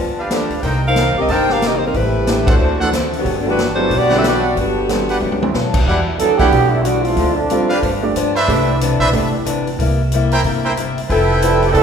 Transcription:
Already playing: D2 G3 B3 D4 F4
0.00 G2 F3 B3 D4
0.18 D4 G4 B4 F5
0.30 G2 F3 A3 B3 D4 G4 A4, snare, closed hi-hat
0.50 D2, open hi-hat
0.63 C2 C3 G3 A#3 D#4 A#4 C5 G5, kick, open hi-hat
0.87 D#4 A#4 C5 F5
0.96 C3 G3 A#3 D#4, snare, closed hi-hat
1.15 C#2 G4 A#4 D#5
1.19 C4
1.28 G1 C3 G3 A#3 D#4 A#4 C5 G5 A5, kick, open hi-hat
1.49 D4 G4 A#4 F5, snare
1.61 C3 G3 A#3 D#4, snare, closed hi-hat
1.65 C4 G4 A#4 D#5
1.75 A#3 D#4 G4 C5
1.84 G3 C4 D#4 A#4
1.94 A1 A2 G3 A3 C4 E4 G4 B4, kick, open hi-hat
2.27 A2 E3 G3 A3 C4 D4 E4 G4, snare, closed hi-hat
2.47 A3 D4 F#4 A4 C5 F#5, kick, ride
2.58 D2 D3 A3 C4 F#4
2.79 E3 A3 D4 F#4 A4 C5 F#5
2.93 D3 A3 C4 F#4, snare, closed hi-hat
3.13 open hi-hat
3.18 D3 F#3 B3 G4
3.24 G1 G2 F#3 B3 D4, kick, open hi-hat
3.39 F#3 B3 D4 A4
3.46 E3 G3 A3 D4 F#4 B4
3.56 G2 F#3 B3 D4, snare, closed hi-hat
3.73 F#3 A3 B3 D4 E4 F#4 C5
3.78 G4
3.89 B1 G2 F#3 B3 D4, kick, open hi-hat
3.95 B3 F#4 G4 D5
4.09 D3 G3 C4 D4 E4 G4 B4 F#5, snare
4.15 C4 F#4 A4 E5
4.23 G2 F#3 B3 D4, snare, closed hi-hat
4.27 F#4 G4 D5
4.55 G1 G2 F#3 B3 D4, kick, open hi-hat
4.60 D3 B3 F#4 G4
4.88 G2 F#3 G3 B3 C4 D4 F#4 A4, snare, closed hi-hat
5.09 D4 G4 B4 F#5, open hi-hat
5.20 D2 G2 F#3 B3 D4, high tom
5.32 high tom
5.42 D3 G3 C4 E4, high tom
5.54 G2 B2 F#3 B3 D4, snare
5.74 kick, crash
5.86 E2 E3 G3 D4 E4 F#4 G4 D5 F#5, kick
6.18 E3 F#3 G3 B3 D4 F#4 A4, closed hi-hat
6.37 D2 D3 E3 A3 B3 D4 E4 F#4 G4 D5 F#5, kick, open hi-hat
6.52 B1 E3 G3 D4 F#4, kick, open hi-hat
6.70 G3 B3 D4 E4
6.82 D3 E3 G3 B3 F#4, closed hi-hat
6.86 D4 F#4
7.03 A3 C4 D4 F4, open hi-hat
7.16 D2 D3 A3 C4 F4, kick, open hi-hat
7.34 F3 A3 C4 D4
7.50 D3 G3 A3 C4 F4 A4, closed hi-hat
7.69 D4 G4 B4 F5, open hi-hat
7.82 G1 G2 F3 B3 D4, kick, open hi-hat
8.03 A3 D4 G4 D5
8.15 G2 F3 B3 D4, closed hi-hat
8.34 D4 B4 C5 E5, open hi-hat
8.48 C2 C3 E3 A3 B3 D4 G4 B4, kick, open hi-hat
8.81 C3 E3 B3 D4, closed hi-hat
8.99 B1 D4 B4 C5 E5, open hi-hat
9.13 G1 C3 E3 A3 B3 D4 G4 D5, kick, open hi-hat
9.46 C3 E3 B3 D4, closed hi-hat
9.67 open hi-hat
9.79 C2 C3 G3 A#3 E4, kick, open hi-hat
10.12 C3 G3 A#3 E4, closed hi-hat
10.31 E4 A#4 C5 G5, open hi-hat
10.44 G1 C3 G3 A#3 E4, kick, open hi-hat
10.63 E4 A#4 C5 G5
10.77 C3 G3 A#3 E4, closed hi-hat
10.98 open hi-hat
11.08 F1 F3 B3 E4 A4 B4 G5, kick, open hi-hat
11.42 F3 G3 A3 B3 C4 E4 A4, closed hi-hat
11.62 E3 A3 C4 G4, open hi-hat
11.71 C2 G3 C4 E4 A4, kick, open hi-hat
11.77 F3 B3 E4 A4

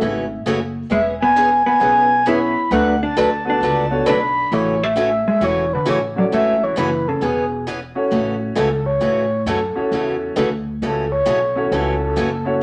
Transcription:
Already playing: A3 E5
0.01 G#1 C#3 E3 A3 C#4 F#4
0.46 F#1 C#3 E3 A3 C#4 F#4
0.90 E1 E3 G#3 B3 C#4 G#4 E5
1.21 B3 G#5
1.36 E3 B3 C#4 G#4
1.66 B3 G#5
1.80 B1 E3 B3 C#4 E4 G#4 B4
2.26 E3 B3 C#4 E4 G#4 C#5 B5
2.71 D2 D3 F#3 A3 D4 F#4 B4 F#5
3.03 D4 A5
3.17 D2 D3 F#3 A3 D4 F#4 B4
3.45 B3 D4 F#4 A4 B4 A5
3.50 D4
3.61 C#2 D3 F#3 A3 D4 F#4 B4
3.91 B3 D4 F#4 A4 C#5
4.06 B1 D3 F#3 A3 D4 F#4 B4 B5
4.52 A1 C#3 E3 A3 C#4 F#4 C#5
4.83 A3 E5
4.96 C#3 E3 A3 C#4 F#4
5.28 G#3 E5
5.41 E1 C#3 E3 A3 C#4 F#4 C#5
5.73 D3 B4
5.85 A1 C#3 E3 A3 C#4 F#4 C#5
6.16 F#3 C#4 E4 F#4 A4 C#5 D5
6.31 G#1 C#3 E3 A3 C#4 F#4 E5
6.63 E3 C#5
6.76 F#1 C#3 E3 A3 C#4 F#4 B4
7.08 C#3 A4
7.21 E1 B2 E3 B3 C#4 G#4
7.67 E3 B3 C#4 G#4
7.95 C#4 E4 F#4 A4 C#5
8.11 A1 C#3 E3 A3 C#4 F#4
8.55 C#2 C#3 E3 A3 C#4 F#4 A4
8.86 C#5
9.00 A2 C#3 E3 A3 C#4 F#4
9.46 F#2 C#3 E3 A3 C#4 F#4 A4
9.76 C#4 E4 F#4 A4 C#5, muted upright bass stroke
9.91 E2 C#3 E3 A3 C#4 F#4
10.36 D2 C#3 E3 A3 C#4 F#4
10.82 C#2 C#3 E3 A3 C#4 F#4 A4
11.12 C#5
11.26 B1 C#3 E3 A3 C#4 F#4
11.56 C#4 E4 F#4 A4 C#5
11.71 C#2 C#3 E3 A3 C#4 F#4 A4
12.03 A4
12.16 F#1 C#3 E3 A3 C#4 F#4
12.45 C#4 E4 F#4 A4 C#5

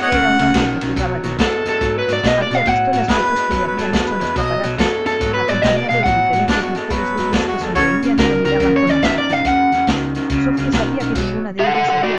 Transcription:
Already playing: B2 G#3
0.02 C#5 D#5 F#5
0.12 F#1 F#2 C#3, kick, snare, ride
0.39 C#2 F#2 C#3, snare, ride
0.54 B1 F#2 D#3, kick, snare, ride
0.81 B1 F#2 D#3, snare, ride
0.96 B1 B2 F#3, kick, snare, closed hi-hat
1.23 B1 B2 F#3, snare, closed hi-hat
1.39 F#2 B2 G#3 A4, kick, snare, closed hi-hat
1.65 F#2 B2 G#3 A4, snare, closed hi-hat
1.81 G#2 B2 F#3, kick, snare, closed hi-hat
1.99 B4
2.08 G#2 B2 F#3, snare, closed hi-hat
2.13 D5
2.23 B2 G#3 D#5, kick, snare, closed hi-hat
2.42 D5
2.50 B2 G#3, snare, closed hi-hat
2.55 F5
2.66 A2 B2 F#3 F#5, kick, snare, closed hi-hat
2.93 A2 B2 F#3, snare, closed hi-hat
3.08 F#2 B2 G#3 E4 G#4 B4, kick, snare, closed hi-hat
3.36 B2 G#3, snare, closed hi-hat
3.50 F#2 B2 F#3, kick, snare, closed hi-hat
3.67 B4
3.77 F#2 B2 F#3 A4, snare, closed hi-hat
3.92 E2 B2 G#3, kick, snare, closed hi-hat
4.08 B4
4.19 E2 B2 G#3, snare, closed hi-hat
4.35 B1 B2 F#3 D#5, kick, snare, closed hi-hat
4.63 B1 B2 F#3, snare, closed hi-hat
4.78 B2 G#3 A4, kick, snare, closed hi-hat
5.05 F#2 B2 G#3 A4, snare, closed hi-hat
5.20 G#2 B2 F#3, kick, snare, closed hi-hat
5.34 B4
5.48 G#2 B2 F#3 D5, snare, closed hi-hat
5.62 B2 G#3 D#5, kick, snare, closed hi-hat
5.76 D5
5.89 B2 G#3 F5, snare, closed hi-hat
6.04 A2 B2 F#3 F#5, kick, snare, closed hi-hat
6.32 A2 B2 F#3, snare, closed hi-hat
6.48 F#2 B2 G#3 D4, kick, snare, closed hi-hat
6.62 F#4
6.75 B2 G#3 A4, snare, closed hi-hat
6.90 F#2 B2 F#3 B4, kick, snare, closed hi-hat
7.17 F#2 B2 F#3, snare, closed hi-hat
7.33 E2 B2 G#3 A4, kick, snare, closed hi-hat
7.48 F#4
7.60 E2 B2 G#3 A4, snare, closed hi-hat
7.75 F#1 F#2 C#3 F#4 A4 C#5, kick, snare, closed hi-hat
8.02 F#1 F#2 C#3, snare, closed hi-hat
8.18 C#2 F#2 D#3 A#4, kick, snare, closed hi-hat
8.45 C#2 F#2 D#3 A#4, snare, closed hi-hat
8.60 D#2 F#2 C#3, kick, snare, closed hi-hat
8.76 C#5
8.87 D#2 C#3 D5, snare, closed hi-hat
9.02 F#2 D#3 E5, kick, snare, closed hi-hat
9.18 D5
9.29 F#2 D#3 F5, snare, closed hi-hat
9.45 E2 F#2 C#3 F#5, kick, snare, closed hi-hat
9.72 E2 F#2 C#3, snare, closed hi-hat
9.87 C#2 F#2 D#3, kick, snare, closed hi-hat
10.15 F#2 D#3, snare, closed hi-hat
10.30 C#2 F#2 C#3, kick, snare, closed hi-hat
10.57 C#2 F#2 C#3, snare, closed hi-hat
10.72 B1 F#2 D#3, kick, snare, closed hi-hat
11.00 B1 F#2 D#3, snare, closed hi-hat
11.15 B1 B2 F#3, kick, snare, closed hi-hat, crash
11.59 A4 F#5
11.74 A4 F#5
11.89 A4 F#5
12.03 F#4 D5

